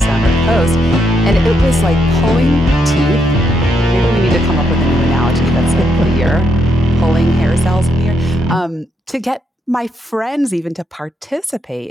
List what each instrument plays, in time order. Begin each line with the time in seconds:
Already playing: picked electric bass A1, string machine E3 F#4 A4
0.00 distorted electric guitar A2 A3
0.25 picked electric bass E1, distorted electric guitar E2 E3, kick, crash
0.91 picked electric bass A1, distorted electric guitar A2 A3, snare, crash
1.32 picked electric bass E1, distorted electric guitar E2 E3, kick
1.60 kick, crash
1.81 snare
2.27 snare, crash
2.67 picked electric bass D2, distorted electric guitar D3 D4, kick
2.96 snare
3.34 picked electric bass E1, distorted electric guitar E2 E3, high tom
3.48 high tom
3.61 picked electric bass A#1, distorted electric guitar A#2 A#3, mid tom
4.03 floor tom
4.17 floor tom
4.28 picked electric bass E1, distorted electric guitar E2 B2 E3 G3, string machine E3 B3 F#4, floor tom, crash
4.32 distorted electric guitar B3 E4, snare